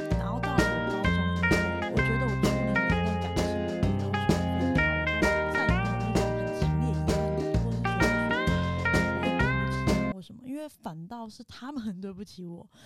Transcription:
Already playing: D#4 G4
0.10 A#1 A#2, kick, snare
0.42 G4, snare
0.58 G3 A#3 D#4 G4 A#4, kick, snare, hi-hat pedal
0.87 D#4 G4, snare
1.04 F2 C5, kick, snare
1.35 snare
1.43 A#4
1.51 F3 G#3 C4 F4, kick, snare, hi-hat pedal
1.81 G#4, snare
1.97 C2 C3 C5, kick, snare
2.27 snare
2.43 F3 G#3 C4 F4, kick, snare, hi-hat pedal
2.73 A#4, snare
2.89 F2 G#4, kick, snare
3.05 snare
3.20 snare
3.36 F3 G#3 C4 F4, kick, snare, hi-hat pedal
3.67 snare
3.83 G2 C3, kick, snare
3.98 snare
4.13 G#4, snare
4.29 F2 F3 G#3 C4 F4, kick, snare, hi-hat pedal
4.59 C4 F4, snare
4.75 D#2 D#3 A#4, kick, snare
5.06 C5, snare
5.22 G3 A#3 D#4 G4 A#4, kick, snare, hi-hat pedal
5.53 A#4, snare
5.69 A#1 A#2 G4, kick, snare
5.84 snare
5.99 snare
6.15 G3 A#3 D#4 G4, kick, snare, hi-hat pedal
6.46 snare
6.62 D#2 D#3, kick, snare
6.92 snare
7.07 G3 A#3 D#4 G4, kick, snare, hi-hat pedal
7.37 D#4 G4, snare
7.54 A#1 A#2, kick, snare
7.70 snare
7.85 G4, snare
8.00 G3 A#3 D#4 G4 A#4, kick, snare, hi-hat pedal
8.29 D#4 G4 C5, snare
8.47 F1 F2, kick, snare, crash
8.62 snare
8.77 snare
8.85 A#4
8.93 F3 G#3 C4 F4, kick, snare, hi-hat pedal
9.23 C4 F4 G#4, snare
9.39 C2 C3 C5, kick, snare
9.71 snare
9.86 F3 G#3 C4 F4, kick, snare, hi-hat pedal

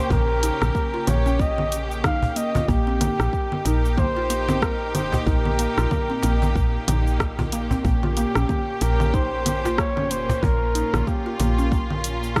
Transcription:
Already playing: C#3 A#3 C#4 G4 C5
0.10 A#1 A#4, kick, cajon bass, low conga, cabasa
0.43 D#4, closed hi-hat, cabasa
0.62 A#1, cross-stick, low conga, cabasa
0.75 A#3, kick, cabasa
0.94 F4
1.07 A#1 A#3 C#5, cajon slap, closed hi-hat, low conga, cabasa
1.26 C#4, cabasa
1.39 A#3 D#5, kick, cabasa
1.58 low conga
1.72 closed hi-hat, cabasa
1.91 cabasa
2.04 D#4 F5, kick, cross-stick, cajon slap, low conga, cabasa
2.23 cajon bass
2.36 A#3 D#5, closed hi-hat, cabasa
2.55 F4, cajon bass, low conga, cabasa
2.68 A#1 A#2 A#3 D#4 G4, kick, cajon bass, cabasa
2.87 C4
3.01 A#3, cajon slap, closed hi-hat, low conga, cabasa
3.20 A#1, cross-stick, cabasa
3.33 kick, cabasa
3.52 low conga
3.65 A#1 D#4 A#4, cajon slap, closed hi-hat, cabasa
3.85 cabasa
3.98 A#3 C5, kick, low conga, cabasa
4.16 F4
4.30 A#3, closed hi-hat, cabasa
4.48 C4, cajon slap, low conga, cabasa
4.62 A#3 A#4, kick, cross-stick, cabasa
4.95 F1 C5, closed hi-hat, low conga, cabasa
5.12 cajon bass, cajon slap, cabasa
5.21 C5
5.27 A#1 D#4 A#4, kick, cajon bass, cabasa
5.45 low conga
5.58 A#3, cajon slap, closed hi-hat, cabasa
5.78 A#1 F4, cross-stick, cabasa
5.91 A#3, kick, low conga, cabasa
6.10 C4
6.22 A#1 A#3, cajon slap, closed hi-hat, cabasa
6.42 low conga, cabasa
6.56 A#1, kick, cabasa
6.88 A#1 D#4, closed hi-hat, low conga, cabasa
7.07 cabasa
7.20 A#3, kick, cross-stick, cajon slap, cabasa
7.39 F4, cajon bass, low conga
7.52 A#3, closed hi-hat, cabasa
7.71 C4, cajon bass, cabasa
7.85 A#1 A#3 C#4 G4, cajon bass, kick, cabasa
8.03 F4, low conga
8.17 A#3, cajon slap, closed hi-hat, cabasa
8.35 A#1 C#4, cross-stick, cabasa
8.49 A#3, kick, low conga, cabasa
8.81 A#1 A#4, cajon slap, closed hi-hat, cabasa
9.00 low conga, cabasa
9.14 D#4 C5, kick, cabasa
9.46 A#3, closed hi-hat, low conga, cabasa
9.65 F4, cajon slap, cabasa
9.78 A#3 C#5, kick, cross-stick, cabasa
9.97 C#4, low conga
10.10 F1 A#3 C5, closed hi-hat, cabasa
10.29 cajon bass, cajon slap, cabasa
10.43 A#1 F4 A#4, kick, cajon bass, low conga, cabasa
10.75 D#4, closed hi-hat, cabasa
10.94 A#1, cross-stick, low conga, cabasa
11.07 A#3 G4, kick, cabasa
11.26 F4
11.39 A#1 A#3, cajon slap, closed hi-hat, low conga, cabasa
11.58 C#4, cabasa
11.72 A#3, kick, cabasa
11.90 low conga
12.04 closed hi-hat, cabasa
12.23 cabasa
12.36 D#4, kick, cross-stick, cajon slap, low conga, cabasa

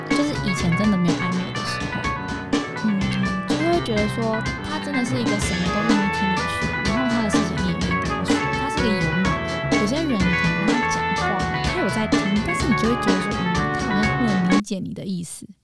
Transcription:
Already playing: G#1 B3 C#4 E4
0.10 D3 C#5, snare, closed hi-hat
0.23 B1 A4
0.33 C#2 C#3 B4, kick, closed hi-hat
0.48 C#5
0.56 B2 D4, kick, closed hi-hat
0.60 B1 A4
0.72 C#5
0.82 D3 D5, kick, closed hi-hat
1.07 B1 A3 B4, snare, closed hi-hat
1.20 C#5
1.31 B2 D3 A4, snare, closed hi-hat
1.44 B1
1.55 A3 D5, closed hi-hat
1.67 B3
1.80 D3, kick, snare, closed hi-hat
1.92 B1 B4
2.03 A3 C#5, kick, closed hi-hat
2.16 F#2 B4
2.28 B3, kick, snare, closed hi-hat
2.52 B2 E4 D5, snare, closed hi-hat
2.64 A1 A4
2.75 A1 D3 B4, closed hi-hat
2.88 C#5
2.99 C2 C3 D4 A4, kick, closed hi-hat
3.11 E4 C5
3.23 E3 D5, kick, closed hi-hat
3.48 C2 B3 B4, snare, closed hi-hat
3.60 C5
3.72 C3 E3 A4, kick, closed hi-hat
3.87 C2
3.96 C4 C5, kick, snare, closed hi-hat
4.21 E3, closed hi-hat
4.34 C2 B4
4.45 B3 C5, kick, closed hi-hat
4.58 G2 A4
4.70 A3, closed hi-hat
4.82 C4
4.94 C3 C5, high tom
5.06 B1 A4
5.10 mid tom
5.16 B1 D3 B4
5.26 C5, snare
5.40 E2 D4 A4, kick, crash
5.53 C#5
5.64 A3 G#4 D5, kick, closed hi-hat
5.79 E3
5.89 D4 A4 B4, snare, closed hi-hat
6.02 E2 C#5
6.14 B3 A4, closed hi-hat
6.37 E2 E3 B4 D5, closed hi-hat
6.61 E2 B3, kick, closed hi-hat
6.73 D2 B4
6.85 A3 E4 C#5, kick, closed hi-hat
6.97 B4
7.10 B1 B3, snare, closed hi-hat
7.23 E2
7.33 D2 E2 D5, snare, closed hi-hat
7.44 A4
7.57 E2 B4, kick, closed hi-hat
7.68 C#5
7.80 F#2 A4, kick, closed hi-hat
7.84 E4
7.91 C#5
8.04 D5, kick, closed hi-hat
8.08 A3 G#4
8.19 F#2
8.28 D4 B4, snare, closed hi-hat
8.35 A4
8.40 C#2 E4 C#5
8.53 C#4 A4, kick, closed hi-hat
8.77 F#3 B4 C#5, kick, closed hi-hat
9.01 C#2 C#4, kick, closed hi-hat
9.12 F#3 B4
9.25 E2 A3 E4 C#5, kick, snare, closed hi-hat
9.37 A4
9.48 C#4, closed hi-hat
9.63 C#2
9.72 G#2 C#5, snare, closed hi-hat
9.85 A4
9.96 F#2 B4, closed hi-hat
10.10 C#5
10.20 E2 D4 A4 B4, kick, closed hi-hat
10.33 C#5
10.44 A3 D5, kick, closed hi-hat
10.58 E3
10.68 D4 B4, snare, closed hi-hat
10.72 A4
10.81 E2 C#5
10.93 B3 A4, closed hi-hat
11.16 E2 E3 D5, closed hi-hat
11.22 F#4
11.39 E2 A3, kick, snare, closed hi-hat
11.53 D2 B3 B4
11.64 A3 C#5, kick, closed hi-hat
11.69 E4
11.77 B4
11.89 B1 B3, closed hi-hat
12.02 E2
12.12 A1 E2 D4 D5, snare, closed hi-hat
12.26 A4
12.36 A3 B4, kick, closed hi-hat
12.49 C#5
12.60 D2 F#4 A4, kick, closed hi-hat
12.71 C#5
12.84 G#3 G#4 D5, kick, closed hi-hat
12.96 D2
13.07 F#4 B4, snare, closed hi-hat
13.19 A1 C#5
13.31 C#4 A4, kick, snare, closed hi-hat
13.45 A4
13.55 D3 F#4 D5, kick, closed hi-hat
13.79 A1 C#4 F#4, kick, closed hi-hat
13.91 D3 B4
14.03 C#2 G#3 C#5, kick, closed hi-hat
14.13 A4
14.28 C#4, snare, closed hi-hat
14.39 A1
14.50 D2 C#4 C#5, snare, closed hi-hat

